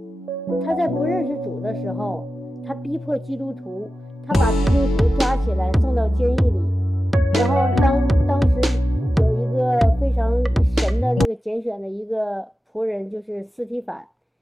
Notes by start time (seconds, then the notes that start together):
Already playing: F#3 C#4 E4 A4
0.28 C#5
0.47 F#3 C#4 E4 E5
0.52 B4
0.70 F#5
0.87 B2 B3
0.93 D4 C#5
4.31 F#1 F#3 C#4, kick, crash
4.37 E4 A4
4.67 F#1, kick
4.77 F#1
4.99 F#1, kick
5.20 snare
5.42 C#2
5.74 C#2, kick
6.38 F#2, kick
7.13 F#2 C#5, kick
7.33 F#3 C#4 E4 E5, snare
7.37 B4
7.45 cross-stick
7.56 F#5
7.73 B2 B3
7.78 B1 D4, kick
7.82 C#5
8.10 B1, kick
8.20 F#2
8.42 B1, kick
8.63 snare
8.95 D3
9.06 B1
9.17 B2, kick
9.81 B1, kick
10.45 cross-stick
10.56 B1, kick
10.78 snare
10.88 cross-stick
10.99 B2
11.17 F#1 F#3 C#4, kick, closed hi-hat